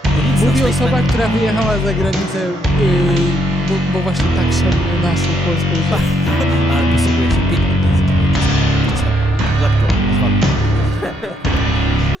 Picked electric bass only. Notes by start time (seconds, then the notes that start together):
0.05 F#1
1.09 A1
1.62 F#1
2.65 F#1
4.20 E1
4.73 F#1
6.28 E2
7.31 F#1
8.35 C#1
8.86 C#1
9.39 C#1
9.90 G1
10.42 C#1
11.45 C#1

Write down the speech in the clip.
No nic, Mówi no, osoba, statement, która wyjechała za granicę, yy, Ale- bo, bo właśnie tak szanuje naszą polską ziemię. ale posługuje się pięknym językiem ojczystym. Czasami. Rzadko z wami zazwyczaj.